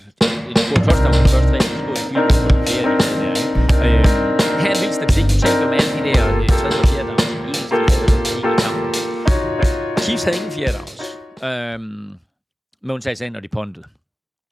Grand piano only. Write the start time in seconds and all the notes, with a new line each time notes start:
0.88 C4 D4 D#4 A#4
2.15 C4 D4 D#4 A#4
2.84 C4 D4 D#4 A#4
3.68 C4 D4 D#4 A#4
4.03 C4 D4 D#4 A#4
4.40 C4 D4 D#4 A#4
5.42 C4 D4 D#4 A#4
6.13 A#3 F4 G4 A4
6.48 A#3 F4 G4 A4
7.71 A#3 F4 G4 A4
8.43 A#3 F4 G4 A4
9.25 D#4 F4 F#4 C#5
9.58 D#4 F4 F#4 C#5
9.96 D#4 F4 F#4 C#5
10.99 D#4 F4 F#4 C#5